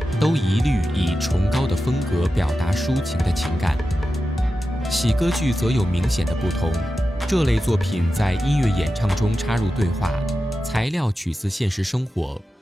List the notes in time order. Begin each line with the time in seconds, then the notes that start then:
Already playing: D2 D3 A3 B3 E4 F#4 D5
0.01 cross-stick
0.12 A2, closed hi-hat
0.25 cross-stick
0.36 closed hi-hat
0.48 F#2
0.60 D2 F#5, kick, closed hi-hat
0.84 closed hi-hat
1.07 E5, closed hi-hat
1.31 D2 D5, kick, closed hi-hat
1.55 clap, closed hi-hat
1.78 closed hi-hat
2.02 closed hi-hat
2.25 D2, kick, cross-stick, closed hi-hat
2.49 D5, closed hi-hat
2.73 closed hi-hat
2.96 E5, closed hi-hat
3.19 D2 F#5, kick, cross-stick, closed hi-hat
3.44 clap, closed hi-hat
3.67 D2, kick, closed hi-hat
3.79 cross-stick
3.91 D2, kick, closed hi-hat
4.03 cross-stick
4.14 closed hi-hat
4.38 B1 A4 F#5, kick, closed hi-hat
4.62 closed hi-hat
4.85 E5, closed hi-hat
5.09 B1 D5, kick, closed hi-hat
5.33 clap, closed hi-hat
5.56 closed hi-hat
5.80 A1, closed hi-hat
5.92 B1
6.03 B1, kick, cross-stick, closed hi-hat
6.27 D5, closed hi-hat
6.51 closed hi-hat
6.74 E5, closed hi-hat
6.98 B1 D5, kick, closed hi-hat
7.22 clap, closed hi-hat
7.45 B1, kick, closed hi-hat
7.57 cross-stick
7.69 F#2, closed hi-hat
7.81 cross-stick
7.92 closed hi-hat
8.04 D2
8.16 A1 C#3 A3 G#4 F#5 C#6, kick, closed hi-hat
8.40 closed hi-hat
8.63 E5, closed hi-hat
8.86 A1 D5, kick, closed hi-hat
9.11 clap, closed hi-hat
9.34 closed hi-hat
9.57 closed hi-hat
9.81 A1, kick, cross-stick, closed hi-hat
10.05 F#3 D5, closed hi-hat
10.29 closed hi-hat
10.52 E5, closed hi-hat
10.76 A1 F#5, kick, cross-stick, closed hi-hat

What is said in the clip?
都一律以崇高的风格表达抒情的情感。喜歌剧则有明显的不同。这类作品在音乐演唱中插入对话，材料取自现实生活，